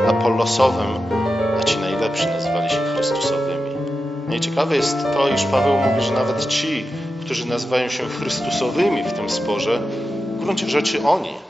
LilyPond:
<<
  \new Staff \with { instrumentName = "Grand piano" } { \time 3/4 \key d \minor \tempo 4 = 114 <f' bes'>4 <f' a'>4 <g' bes'>16 <bes' d''>16 <a' cis''>16 <g' bes'>16 | <f' a'>8 <bes' d''>8 <c'' e''>8 <d'' f''>8 <a' d''>8 <a' c''>16 <g' bes'>16 | <a' cis''>2~ <a' cis''>8 r8 | <f' a'>8 <bes' d''>8 <bes' e''>8 <d'' f''>8 <cis'' e''>16 <bes' d''>16 <a' cis''>8 |
<a' d''>2 r4 | a'8 d''16 f''16 e''8 f''8 d''16 bes'16 c''8 | cis''2~ cis''8 r8 | }
  \new Staff \with { instrumentName = "Grand piano" } { \clef bass \time 3/4 \key d \minor a,4 f,4 a,4 | d4 e4 d4 | cis4 d4 e4 | d4 g,4 a,4 |
d4 e4 c4 | \tuplet 3/2 { d8 <f a d'>8 <f a d'>8 <f a d'>8 <f a d'>8 <f a d'>8 <f a d'>8 <f a d'>8 <f a d'>8 } | \tuplet 3/2 { cis8 <g a e'>8 <g a e'>8 <g a e'>8 <g a e'>8 <g a e'>8 <g a e'>8 <g a e'>8 <g a e'>8 } | }
>>